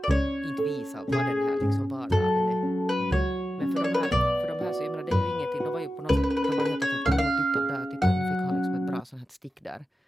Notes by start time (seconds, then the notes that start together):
0.04 D5
0.09 C#2 C#4 C#5
0.58 A4
1.08 B2 C#4
1.12 G#4
1.61 G#2 C#4
2.11 F#2 F#3 A4
2.63 C#4
2.89 B4
3.12 C#2 F#4 C#5
3.61 C#4
3.76 D5
3.84 C#5
3.94 B4
4.03 C#5
4.11 B1 B3 D5
4.61 F#4
5.10 F#2 B3 B4
5.60 F#4
6.09 C#2 C#4 B4
6.17 B4
6.24 B4
6.30 B4
6.37 B4
6.44 B4
6.52 B4
6.58 G#4 B4
6.65 B4
6.82 C#5
7.06 C#2 C#4 F5
7.12 F#5
7.18 F5
7.55 G#4
8.02 F#2 F#3 F#5
8.51 C#4